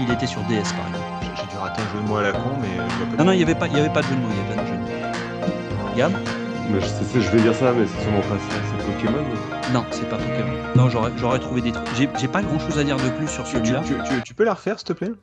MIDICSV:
0, 0, Header, 1, 9, 480
1, 0, Start_track
1, 0, Key_signature, -3, "major"
1, 0, Tempo, 560748
1, 82, Time_signature, 4, 2, 24, 8
1, 12184, End_track
2, 0, Start_track
2, 0, Title_t, "Ambient pad"
2, 0, Program_c, 0, 92
2, 0, Note_on_c, 0, 56, 84
2, 0, Note_on_c, 0, 77, 66
2, 0, Note_on_c, 0, 79, 69
2, 0, Note_on_c, 0, 84, 88
2, 1968, Note_off_c, 0, 79, 0
2, 1971, Note_off_c, 0, 56, 0
2, 2006, Note_on_c, 0, 72, 64
2, 2007, Note_on_c, 0, 70, 75
2, 5809, Note_off_c, 0, 72, 0
2, 5810, Note_off_c, 0, 70, 0
2, 5847, Note_on_c, 0, 75, 67
2, 5851, Note_on_c, 0, 68, 82
2, 7730, Note_off_c, 0, 84, 0
2, 7746, Note_off_c, 0, 68, 0
2, 7762, Note_on_c, 0, 87, 83
2, 7763, Note_on_c, 0, 70, 74
2, 9646, Note_off_c, 0, 77, 0
2, 9648, Note_off_c, 0, 75, 0
2, 9661, Note_off_c, 0, 87, 0
2, 9662, Note_off_c, 0, 70, 0
2, 9686, Note_on_c, 0, 70, 75
2, 9686, Note_on_c, 0, 87, 85
2, 9688, Note_on_c, 0, 75, 66
2, 9689, Note_on_c, 0, 79, 63
2, 12184, Note_off_c, 0, 70, 0
2, 12184, Note_off_c, 0, 75, 0
2, 12184, Note_off_c, 0, 79, 0
2, 12184, Note_off_c, 0, 87, 0
2, 12184, End_track
3, 0, Start_track
3, 0, Title_t, "Five-string banjo"
3, 0, Program_c, 1, 105
3, 81, Note_on_c, 1, 77, 100
3, 218, Note_off_c, 1, 77, 0
3, 466, Note_on_c, 1, 72, 70
3, 558, Note_off_c, 1, 72, 0
3, 805, Note_on_c, 1, 72, 87
3, 1032, Note_off_c, 1, 72, 0
3, 1188, Note_on_c, 1, 75, 64
3, 1279, Note_off_c, 1, 75, 0
3, 1429, Note_on_c, 1, 77, 66
3, 1519, Note_off_c, 1, 77, 0
3, 2004, Note_on_c, 1, 75, 90
3, 2140, Note_off_c, 1, 75, 0
3, 2385, Note_on_c, 1, 77, 72
3, 2477, Note_off_c, 1, 77, 0
3, 2725, Note_on_c, 1, 79, 83
3, 3085, Note_off_c, 1, 79, 0
3, 3203, Note_on_c, 1, 77, 86
3, 3340, Note_off_c, 1, 77, 0
3, 3684, Note_on_c, 1, 72, 62
3, 3820, Note_off_c, 1, 72, 0
3, 3921, Note_on_c, 1, 75, 107
3, 4058, Note_off_c, 1, 75, 0
3, 4304, Note_on_c, 1, 77, 66
3, 4396, Note_off_c, 1, 77, 0
3, 4643, Note_on_c, 1, 75, 85
3, 4870, Note_off_c, 1, 75, 0
3, 5025, Note_on_c, 1, 72, 72
3, 5117, Note_off_c, 1, 72, 0
3, 5261, Note_on_c, 1, 70, 70
3, 5355, Note_off_c, 1, 70, 0
3, 5840, Note_on_c, 1, 75, 86
3, 5978, Note_off_c, 1, 75, 0
3, 6223, Note_on_c, 1, 77, 70
3, 6315, Note_off_c, 1, 77, 0
3, 6562, Note_on_c, 1, 79, 85
3, 6922, Note_off_c, 1, 79, 0
3, 7043, Note_on_c, 1, 75, 75
3, 7179, Note_off_c, 1, 75, 0
3, 7525, Note_on_c, 1, 72, 66
3, 7660, Note_off_c, 1, 72, 0
3, 7763, Note_on_c, 1, 75, 105
3, 7898, Note_off_c, 1, 75, 0
3, 8145, Note_on_c, 1, 77, 61
3, 8236, Note_off_c, 1, 77, 0
3, 8485, Note_on_c, 1, 75, 83
3, 8711, Note_off_c, 1, 75, 0
3, 8867, Note_on_c, 1, 72, 66
3, 8957, Note_off_c, 1, 72, 0
3, 9109, Note_on_c, 1, 70, 66
3, 9198, Note_off_c, 1, 70, 0
3, 9681, Note_on_c, 1, 75, 96
3, 9817, Note_off_c, 1, 75, 0
3, 10063, Note_on_c, 1, 77, 72
3, 10154, Note_off_c, 1, 77, 0
3, 10398, Note_on_c, 1, 79, 78
3, 10760, Note_off_c, 1, 79, 0
3, 10877, Note_on_c, 1, 75, 83
3, 11015, Note_off_c, 1, 75, 0
3, 11359, Note_on_c, 1, 72, 66
3, 11496, Note_off_c, 1, 72, 0
3, 11598, Note_on_c, 1, 75, 91
3, 11735, Note_off_c, 1, 75, 0
3, 11980, Note_on_c, 1, 77, 67
3, 12073, Note_off_c, 1, 77, 0
3, 12184, End_track
4, 0, Start_track
4, 0, Title_t, "Upright piano"
4, 0, Program_c, 2, 0
4, 1994, Note_on_c, 2, 58, 84
4, 1999, Note_on_c, 2, 60, 80
4, 2006, Note_on_c, 2, 65, 78
4, 2011, Note_on_c, 2, 72, 92
4, 2169, Control_c, 2, 64, 127
4, 2463, Note_off_c, 2, 58, 0
4, 2465, Note_off_c, 2, 60, 0
4, 2468, Note_off_c, 2, 65, 0
4, 2471, Note_off_c, 2, 72, 0
4, 2717, Note_on_c, 2, 58, 66
4, 2721, Note_on_c, 2, 60, 57
4, 2726, Note_on_c, 2, 65, 65
4, 2734, Note_on_c, 2, 72, 78
4, 2891, Note_off_c, 2, 58, 0
4, 2893, Note_off_c, 2, 60, 0
4, 2895, Note_off_c, 2, 65, 0
4, 2899, Note_off_c, 2, 72, 0
4, 2956, Note_on_c, 2, 58, 72
4, 2962, Note_on_c, 2, 60, 64
4, 2966, Note_on_c, 2, 65, 61
4, 2973, Note_on_c, 2, 74, 70
4, 3594, Note_off_c, 2, 58, 0
4, 3597, Note_off_c, 2, 60, 0
4, 3599, Note_off_c, 2, 65, 0
4, 3603, Note_off_c, 2, 74, 0
4, 3912, Note_on_c, 2, 58, 74
4, 3920, Note_on_c, 2, 60, 68
4, 3925, Note_on_c, 2, 65, 68
4, 3929, Note_on_c, 2, 68, 89
4, 4381, Note_off_c, 2, 58, 0
4, 4385, Note_off_c, 2, 60, 0
4, 4388, Note_off_c, 2, 65, 0
4, 4390, Note_off_c, 2, 68, 0
4, 4632, Note_on_c, 2, 58, 70
4, 4640, Note_on_c, 2, 60, 67
4, 4645, Note_on_c, 2, 65, 60
4, 4652, Note_on_c, 2, 75, 79
4, 4808, Note_off_c, 2, 58, 0
4, 4812, Note_off_c, 2, 60, 0
4, 4814, Note_off_c, 2, 65, 0
4, 4818, Note_off_c, 2, 75, 0
4, 4872, Note_on_c, 2, 58, 71
4, 4877, Note_on_c, 2, 60, 62
4, 4885, Note_on_c, 2, 65, 65
4, 4891, Note_on_c, 2, 71, 59
4, 4946, Note_on_c, 2, 72, 70
4, 4953, Note_off_c, 2, 71, 0
4, 5512, Note_off_c, 2, 58, 0
4, 5514, Note_off_c, 2, 60, 0
4, 5518, Note_off_c, 2, 65, 0
4, 5549, Note_off_c, 2, 72, 0
4, 5836, Note_on_c, 2, 56, 94
4, 5843, Note_on_c, 2, 63, 78
4, 5848, Note_on_c, 2, 65, 79
4, 5852, Control_c, 2, 64, 0
4, 5854, Note_on_c, 2, 72, 91
4, 5996, Control_c, 2, 64, 127
4, 6303, Note_off_c, 2, 56, 0
4, 6306, Note_off_c, 2, 63, 0
4, 6309, Note_off_c, 2, 65, 0
4, 6312, Note_off_c, 2, 72, 0
4, 6555, Note_on_c, 2, 56, 73
4, 6559, Note_on_c, 2, 63, 64
4, 6567, Note_on_c, 2, 65, 70
4, 6571, Note_on_c, 2, 72, 76
4, 6729, Note_off_c, 2, 56, 0
4, 6731, Note_off_c, 2, 63, 0
4, 6735, Note_off_c, 2, 65, 0
4, 6737, Note_off_c, 2, 72, 0
4, 6796, Note_on_c, 2, 56, 70
4, 6802, Note_on_c, 2, 63, 64
4, 6806, Note_on_c, 2, 65, 66
4, 6811, Note_on_c, 2, 72, 80
4, 7433, Note_off_c, 2, 56, 0
4, 7436, Note_off_c, 2, 63, 0
4, 7438, Note_off_c, 2, 65, 0
4, 7441, Note_off_c, 2, 72, 0
4, 7757, Note_on_c, 2, 58, 72
4, 7763, Note_on_c, 2, 63, 62
4, 7768, Note_on_c, 2, 65, 66
4, 7772, Control_c, 2, 64, 0
4, 7774, Note_on_c, 2, 75, 79
4, 7900, Control_c, 2, 64, 127
4, 8223, Note_off_c, 2, 58, 0
4, 8226, Note_off_c, 2, 63, 0
4, 8228, Note_off_c, 2, 65, 0
4, 8231, Note_off_c, 2, 75, 0
4, 8482, Note_on_c, 2, 58, 75
4, 8487, Note_on_c, 2, 63, 61
4, 8492, Note_on_c, 2, 65, 69
4, 8498, Note_on_c, 2, 75, 70
4, 8652, Note_off_c, 2, 58, 0
4, 8654, Note_off_c, 2, 63, 0
4, 8657, Note_off_c, 2, 65, 0
4, 8660, Note_off_c, 2, 75, 0
4, 8718, Note_on_c, 2, 58, 61
4, 8724, Note_on_c, 2, 63, 59
4, 8730, Note_on_c, 2, 65, 58
4, 8736, Note_on_c, 2, 75, 77
4, 9354, Note_off_c, 2, 58, 0
4, 9357, Note_off_c, 2, 63, 0
4, 9360, Note_off_c, 2, 65, 0
4, 9363, Note_off_c, 2, 75, 0
4, 9679, Note_on_c, 2, 58, 87
4, 9685, Note_on_c, 2, 63, 72
4, 9689, Control_c, 2, 64, 0
4, 9691, Note_on_c, 2, 67, 77
4, 9697, Note_on_c, 2, 74, 75
4, 9752, Note_on_c, 2, 75, 78
4, 9755, Note_off_c, 2, 74, 0
4, 9829, Control_c, 2, 64, 127
4, 10314, Note_off_c, 2, 58, 0
4, 10317, Note_off_c, 2, 63, 0
4, 10320, Note_off_c, 2, 67, 0
4, 10351, Note_off_c, 2, 75, 0
4, 10629, Note_on_c, 2, 58, 70
4, 10635, Note_on_c, 2, 63, 65
4, 10640, Note_on_c, 2, 67, 74
4, 10646, Note_on_c, 2, 75, 77
4, 10954, Note_off_c, 2, 58, 0
4, 10957, Note_off_c, 2, 63, 0
4, 10960, Note_off_c, 2, 67, 0
4, 10963, Note_off_c, 2, 75, 0
4, 11110, Note_on_c, 2, 58, 84
4, 11116, Note_on_c, 2, 63, 62
4, 11122, Note_on_c, 2, 67, 69
4, 11127, Note_on_c, 2, 75, 89
4, 11435, Note_off_c, 2, 58, 0
4, 11438, Note_off_c, 2, 63, 0
4, 11441, Note_off_c, 2, 67, 0
4, 11443, Note_off_c, 2, 75, 0
4, 11591, Note_on_c, 2, 58, 77
4, 11598, Note_on_c, 2, 63, 73
4, 11603, Note_on_c, 2, 67, 85
4, 11607, Note_on_c, 2, 75, 102
4, 12184, Note_off_c, 2, 58, 0
4, 12184, Note_off_c, 2, 63, 0
4, 12184, Note_off_c, 2, 67, 0
4, 12184, Note_off_c, 2, 75, 0
4, 12184, End_track
5, 0, Start_track
5, 0, Title_t, "Steel-string acoustic guitar"
5, 0, Program_c, 3, 25
5, 0, Note_on_c, 3, 53, 65
5, 0, Note_on_c, 3, 56, 61
5, 0, Note_on_c, 3, 60, 54
5, 0, Note_on_c, 3, 67, 77
5, 83, Note_on_c, 3, 41, 83
5, 319, Note_off_c, 3, 56, 0
5, 329, Note_on_c, 3, 56, 55
5, 562, Note_off_c, 3, 53, 0
5, 565, Note_on_c, 3, 53, 72
5, 802, Note_off_c, 3, 60, 0
5, 806, Note_on_c, 3, 60, 53
5, 1030, Note_off_c, 3, 41, 0
5, 1040, Note_on_c, 3, 41, 76
5, 1529, Note_off_c, 3, 53, 0
5, 1532, Note_on_c, 3, 53, 60
5, 1751, Note_off_c, 3, 67, 0
5, 1761, Note_on_c, 3, 67, 68
5, 2001, Note_off_c, 3, 41, 0
5, 2005, Note_on_c, 3, 46, 88
5, 2059, Note_off_c, 3, 67, 0
5, 2064, Note_off_c, 3, 56, 0
5, 2250, Note_on_c, 3, 58, 54
5, 2276, Note_off_c, 3, 60, 0
5, 2481, Note_off_c, 3, 53, 0
5, 2484, Note_on_c, 3, 53, 67
5, 2724, Note_on_c, 3, 60, 58
5, 2950, Note_off_c, 3, 46, 0
5, 2960, Note_on_c, 3, 46, 76
5, 3438, Note_off_c, 3, 53, 0
5, 3442, Note_on_c, 3, 53, 62
5, 3680, Note_on_c, 3, 65, 73
5, 3911, Note_off_c, 3, 46, 0
5, 3921, Note_on_c, 3, 46, 83
5, 4146, Note_off_c, 3, 58, 0
5, 4157, Note_on_c, 3, 58, 61
5, 4396, Note_off_c, 3, 53, 0
5, 4399, Note_on_c, 3, 53, 75
5, 4641, Note_off_c, 3, 60, 0
5, 4644, Note_on_c, 3, 60, 51
5, 4871, Note_off_c, 3, 46, 0
5, 4881, Note_on_c, 3, 46, 76
5, 5353, Note_off_c, 3, 53, 0
5, 5357, Note_on_c, 3, 53, 68
5, 5596, Note_off_c, 3, 65, 0
5, 5599, Note_on_c, 3, 65, 65
5, 5840, Note_on_c, 3, 44, 83
5, 5841, Note_off_c, 3, 46, 0
5, 5897, Note_off_c, 3, 58, 0
5, 6079, Note_on_c, 3, 56, 57
5, 6313, Note_off_c, 3, 53, 0
5, 6316, Note_on_c, 3, 53, 70
5, 6554, Note_off_c, 3, 60, 0
5, 6558, Note_on_c, 3, 60, 63
5, 6792, Note_off_c, 3, 44, 0
5, 6802, Note_on_c, 3, 44, 80
5, 7281, Note_off_c, 3, 53, 0
5, 7284, Note_on_c, 3, 53, 65
5, 7523, Note_off_c, 3, 65, 0
5, 7526, Note_on_c, 3, 65, 74
5, 7763, Note_off_c, 3, 53, 0
5, 7767, Note_on_c, 3, 51, 91
5, 7817, Note_off_c, 3, 56, 0
5, 7817, Note_off_c, 3, 60, 0
5, 7819, Note_off_c, 3, 44, 0
5, 8003, Note_on_c, 3, 58, 55
5, 8237, Note_off_c, 3, 58, 0
5, 8241, Note_on_c, 3, 58, 70
5, 8482, Note_on_c, 3, 63, 56
5, 8508, Note_off_c, 3, 65, 0
5, 8715, Note_off_c, 3, 51, 0
5, 8719, Note_on_c, 3, 51, 69
5, 9196, Note_off_c, 3, 58, 0
5, 9199, Note_on_c, 3, 58, 69
5, 9439, Note_on_c, 3, 65, 68
5, 9678, Note_off_c, 3, 51, 0
5, 9682, Note_on_c, 3, 51, 81
5, 9737, Note_off_c, 3, 65, 0
5, 9915, Note_off_c, 3, 58, 0
5, 9918, Note_on_c, 3, 58, 53
5, 10141, Note_off_c, 3, 58, 0
5, 10151, Note_on_c, 3, 58, 64
5, 10387, Note_off_c, 3, 63, 0
5, 10391, Note_on_c, 3, 63, 52
5, 10623, Note_off_c, 3, 51, 0
5, 10634, Note_on_c, 3, 51, 73
5, 10868, Note_off_c, 3, 58, 0
5, 10878, Note_on_c, 3, 58, 57
5, 11102, Note_off_c, 3, 58, 0
5, 11112, Note_on_c, 3, 58, 62
5, 11345, Note_off_c, 3, 63, 0
5, 11355, Note_on_c, 3, 63, 62
5, 11584, Note_off_c, 3, 51, 0
5, 11594, Note_on_c, 3, 51, 71
5, 11823, Note_off_c, 3, 58, 0
5, 11834, Note_on_c, 3, 58, 51
5, 12061, Note_off_c, 3, 58, 0
5, 12071, Note_on_c, 3, 58, 69
5, 12184, Note_off_c, 3, 51, 0
5, 12184, Note_off_c, 3, 58, 0
5, 12184, Note_off_c, 3, 63, 0
5, 12184, End_track
6, 0, Start_track
6, 0, Title_t, "Cello"
6, 0, Program_c, 4, 42
6, 0, Note_on_c, 4, 48, 85
6, 86, Note_on_c, 4, 53, 123
6, 99, Note_off_c, 4, 48, 0
6, 1525, Note_off_c, 4, 53, 0
6, 2248, Note_on_c, 4, 48, 84
6, 2730, Note_on_c, 4, 51, 90
6, 2743, Note_off_c, 4, 48, 0
6, 2967, Note_on_c, 4, 53, 118
6, 2979, Note_off_c, 4, 51, 0
6, 3693, Note_on_c, 4, 55, 101
6, 3706, Note_off_c, 4, 53, 0
6, 3928, Note_off_c, 4, 55, 0
6, 3935, Note_on_c, 4, 53, 103
6, 4040, Note_off_c, 4, 53, 0
6, 4179, Note_on_c, 4, 51, 97
6, 4395, Note_off_c, 4, 51, 0
6, 4420, Note_on_c, 4, 53, 94
6, 5097, Note_off_c, 4, 53, 0
6, 6098, Note_on_c, 4, 51, 114
6, 6576, Note_on_c, 4, 53, 116
6, 6589, Note_off_c, 4, 51, 0
6, 6816, Note_on_c, 4, 51, 118
6, 6829, Note_off_c, 4, 53, 0
6, 7049, Note_on_c, 4, 48, 100
6, 7061, Note_off_c, 4, 51, 0
6, 7525, Note_off_c, 4, 48, 0
6, 7534, Note_on_c, 4, 46, 102
6, 8014, Note_on_c, 4, 48, 90
6, 8027, Note_off_c, 4, 46, 0
6, 8247, Note_off_c, 4, 48, 0
6, 8253, Note_on_c, 4, 50, 87
6, 8358, Note_off_c, 4, 50, 0
6, 8495, Note_on_c, 4, 51, 109
6, 9413, Note_off_c, 4, 51, 0
6, 12184, End_track
7, 0, Start_track
7, 0, Title_t, "Upright bass"
7, 0, Program_c, 5, 32
7, 82, Note_on_c, 5, 41, 126
7, 279, Note_off_c, 5, 41, 0
7, 327, Note_on_c, 5, 41, 89
7, 1011, Note_off_c, 5, 41, 0
7, 1046, Note_on_c, 5, 38, 81
7, 1241, Note_off_c, 5, 38, 0
7, 1425, Note_on_c, 5, 39, 80
7, 1504, Note_off_c, 5, 39, 0
7, 1669, Note_on_c, 5, 41, 82
7, 1746, Note_off_c, 5, 41, 0
7, 1762, Note_on_c, 5, 31, 80
7, 1880, Note_off_c, 5, 31, 0
7, 1903, Note_on_c, 5, 32, 79
7, 1983, Note_off_c, 5, 32, 0
7, 2005, Note_on_c, 5, 34, 116
7, 2201, Note_off_c, 5, 34, 0
7, 2243, Note_on_c, 5, 34, 93
7, 2928, Note_off_c, 5, 34, 0
7, 2967, Note_on_c, 5, 31, 95
7, 3162, Note_off_c, 5, 31, 0
7, 3204, Note_on_c, 5, 32, 72
7, 3400, Note_off_c, 5, 32, 0
7, 3445, Note_on_c, 5, 34, 90
7, 3641, Note_off_c, 5, 34, 0
7, 3683, Note_on_c, 5, 32, 70
7, 3879, Note_off_c, 5, 32, 0
7, 3924, Note_on_c, 5, 34, 112
7, 4120, Note_off_c, 5, 34, 0
7, 4157, Note_on_c, 5, 34, 99
7, 4845, Note_off_c, 5, 34, 0
7, 4883, Note_on_c, 5, 31, 111
7, 5080, Note_off_c, 5, 31, 0
7, 5121, Note_on_c, 5, 32, 75
7, 5318, Note_off_c, 5, 32, 0
7, 5360, Note_on_c, 5, 34, 98
7, 5558, Note_off_c, 5, 34, 0
7, 5600, Note_on_c, 5, 31, 72
7, 5798, Note_off_c, 5, 31, 0
7, 5843, Note_on_c, 5, 32, 109
7, 6039, Note_off_c, 5, 32, 0
7, 6082, Note_on_c, 5, 32, 85
7, 6768, Note_off_c, 5, 32, 0
7, 6805, Note_on_c, 5, 29, 90
7, 7000, Note_off_c, 5, 29, 0
7, 7042, Note_on_c, 5, 31, 81
7, 7239, Note_off_c, 5, 31, 0
7, 7280, Note_on_c, 5, 32, 87
7, 7477, Note_off_c, 5, 32, 0
7, 7522, Note_on_c, 5, 38, 88
7, 7718, Note_off_c, 5, 38, 0
7, 7764, Note_on_c, 5, 39, 120
7, 7959, Note_off_c, 5, 39, 0
7, 8002, Note_on_c, 5, 39, 94
7, 8687, Note_off_c, 5, 39, 0
7, 8724, Note_on_c, 5, 36, 99
7, 8919, Note_off_c, 5, 36, 0
7, 8963, Note_on_c, 5, 38, 74
7, 9159, Note_off_c, 5, 38, 0
7, 9346, Note_on_c, 5, 39, 80
7, 9424, Note_off_c, 5, 39, 0
7, 9441, Note_on_c, 5, 36, 79
7, 9559, Note_off_c, 5, 36, 0
7, 9585, Note_on_c, 5, 38, 92
7, 9663, Note_off_c, 5, 38, 0
7, 9681, Note_on_c, 5, 39, 109
7, 9877, Note_off_c, 5, 39, 0
7, 9919, Note_on_c, 5, 39, 83
7, 10605, Note_off_c, 5, 39, 0
7, 10639, Note_on_c, 5, 36, 94
7, 10836, Note_off_c, 5, 36, 0
7, 10877, Note_on_c, 5, 38, 91
7, 11075, Note_off_c, 5, 38, 0
7, 11114, Note_on_c, 5, 39, 91
7, 11313, Note_off_c, 5, 39, 0
7, 11355, Note_on_c, 5, 38, 78
7, 11553, Note_off_c, 5, 38, 0
7, 11595, Note_on_c, 5, 39, 112
7, 11793, Note_off_c, 5, 39, 0
7, 11840, Note_on_c, 5, 39, 81
7, 12184, Note_off_c, 5, 39, 0
7, 12184, End_track
8, 0, Start_track
8, 0, Title_t, "Muted upright bass strokes"
8, 1283, Note_on_c, 9, 29, 42
8, 1369, Note_off_c, 9, 29, 0
8, 12184, End_track
9, 0, Start_track
9, 0, Title_t, "Drums"
9, 83, Note_on_c, 9, 36, 84
9, 169, Note_off_c, 9, 36, 0
9, 322, Note_on_c, 9, 54, 57
9, 408, Note_off_c, 9, 54, 0
9, 565, Note_on_c, 9, 39, 106
9, 650, Note_off_c, 9, 39, 0
9, 806, Note_on_c, 9, 54, 58
9, 891, Note_off_c, 9, 54, 0
9, 1044, Note_on_c, 9, 36, 120
9, 1129, Note_off_c, 9, 36, 0
9, 1284, Note_on_c, 9, 54, 66
9, 1369, Note_off_c, 9, 54, 0
9, 1529, Note_on_c, 9, 39, 119
9, 1615, Note_off_c, 9, 39, 0
9, 1767, Note_on_c, 9, 54, 64
9, 1853, Note_off_c, 9, 54, 0
9, 2005, Note_on_c, 9, 36, 97
9, 2090, Note_off_c, 9, 36, 0
9, 2245, Note_on_c, 9, 54, 54
9, 2330, Note_off_c, 9, 54, 0
9, 2487, Note_on_c, 9, 39, 116
9, 2572, Note_off_c, 9, 39, 0
9, 2728, Note_on_c, 9, 54, 56
9, 2813, Note_off_c, 9, 54, 0
9, 2964, Note_on_c, 9, 36, 127
9, 3049, Note_off_c, 9, 36, 0
9, 3205, Note_on_c, 9, 54, 63
9, 3290, Note_off_c, 9, 54, 0
9, 3448, Note_on_c, 9, 39, 114
9, 3534, Note_off_c, 9, 39, 0
9, 3685, Note_on_c, 9, 54, 69
9, 3771, Note_off_c, 9, 54, 0
9, 3924, Note_on_c, 9, 36, 92
9, 4010, Note_off_c, 9, 36, 0
9, 4165, Note_on_c, 9, 54, 55
9, 4251, Note_off_c, 9, 54, 0
9, 4404, Note_on_c, 9, 39, 114
9, 4490, Note_off_c, 9, 39, 0
9, 4645, Note_on_c, 9, 54, 51
9, 4730, Note_off_c, 9, 54, 0
9, 4883, Note_on_c, 9, 36, 127
9, 4969, Note_off_c, 9, 36, 0
9, 5124, Note_on_c, 9, 54, 65
9, 5209, Note_off_c, 9, 54, 0
9, 5366, Note_on_c, 9, 39, 122
9, 5452, Note_off_c, 9, 39, 0
9, 5604, Note_on_c, 9, 54, 62
9, 5690, Note_off_c, 9, 54, 0
9, 5843, Note_on_c, 9, 36, 96
9, 5928, Note_off_c, 9, 36, 0
9, 6081, Note_on_c, 9, 54, 56
9, 6167, Note_off_c, 9, 54, 0
9, 6326, Note_on_c, 9, 39, 105
9, 6412, Note_off_c, 9, 39, 0
9, 6568, Note_on_c, 9, 54, 54
9, 6654, Note_off_c, 9, 54, 0
9, 6802, Note_on_c, 9, 36, 118
9, 6888, Note_off_c, 9, 36, 0
9, 7040, Note_on_c, 9, 54, 65
9, 7126, Note_off_c, 9, 54, 0
9, 7287, Note_on_c, 9, 39, 127
9, 7372, Note_off_c, 9, 39, 0
9, 7526, Note_on_c, 9, 54, 65
9, 7612, Note_off_c, 9, 54, 0
9, 7764, Note_on_c, 9, 36, 99
9, 7850, Note_off_c, 9, 36, 0
9, 8005, Note_on_c, 9, 54, 67
9, 8090, Note_off_c, 9, 54, 0
9, 8248, Note_on_c, 9, 39, 114
9, 8334, Note_off_c, 9, 39, 0
9, 8486, Note_on_c, 9, 54, 63
9, 8572, Note_off_c, 9, 54, 0
9, 8723, Note_on_c, 9, 36, 110
9, 8724, Note_on_c, 9, 38, 63
9, 8809, Note_off_c, 9, 36, 0
9, 8809, Note_off_c, 9, 38, 0
9, 8964, Note_on_c, 9, 48, 78
9, 9050, Note_off_c, 9, 48, 0
9, 9204, Note_on_c, 9, 47, 89
9, 9290, Note_off_c, 9, 47, 0
9, 9349, Note_on_c, 9, 45, 71
9, 9434, Note_off_c, 9, 45, 0
9, 9443, Note_on_c, 9, 43, 107
9, 9528, Note_off_c, 9, 43, 0
9, 9587, Note_on_c, 9, 43, 82
9, 9673, Note_off_c, 9, 43, 0
9, 9681, Note_on_c, 9, 36, 84
9, 9767, Note_off_c, 9, 36, 0
9, 9921, Note_on_c, 9, 54, 58
9, 10006, Note_off_c, 9, 54, 0
9, 10161, Note_on_c, 9, 39, 100
9, 10246, Note_off_c, 9, 39, 0
9, 10401, Note_on_c, 9, 54, 55
9, 10487, Note_off_c, 9, 54, 0
9, 10638, Note_on_c, 9, 36, 111
9, 10723, Note_off_c, 9, 36, 0
9, 10877, Note_on_c, 9, 54, 61
9, 10963, Note_off_c, 9, 54, 0
9, 11120, Note_on_c, 9, 39, 112
9, 11206, Note_off_c, 9, 39, 0
9, 11357, Note_on_c, 9, 54, 60
9, 11443, Note_off_c, 9, 54, 0
9, 11595, Note_on_c, 9, 36, 94
9, 11681, Note_off_c, 9, 36, 0
9, 11834, Note_on_c, 9, 54, 58
9, 11920, Note_off_c, 9, 54, 0
9, 12076, Note_on_c, 9, 39, 96
9, 12161, Note_off_c, 9, 39, 0
9, 12184, End_track
0, 0, End_of_file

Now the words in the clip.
Il était sur DS par exemple. J'ai dû rater un jeu de mots à la con, mais je vois pas. Non, du non, il n'y avait, pas- il y avait pas de jeu de mots, il n'y avait pas de jeu de mots. Gab Mais je, sais ça, je vais dire ça, mais c'est sûrement pas ça. C'est Pokémon. Non, c'est pas Pokémon. Non, j'aurais, j'aurais trouvé des trucs. J'ai, j'ai pas grand chose à dire de plus sur Tu, celui-là. tu, tu, tu peux la refaire, s'il te plaît?